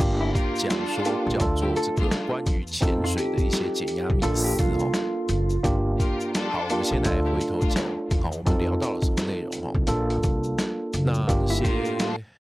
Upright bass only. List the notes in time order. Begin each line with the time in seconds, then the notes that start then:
0.00 G1
1.27 A#1
1.41 D2
2.47 E2
2.82 F2
4.10 C2
4.23 A#1
4.59 C2
5.29 F#1
5.64 G1
6.91 A#1
7.05 D2
8.11 E2
8.47 F2
9.75 C2
9.88 A#1
10.24 C2
10.94 F#1
11.29 G1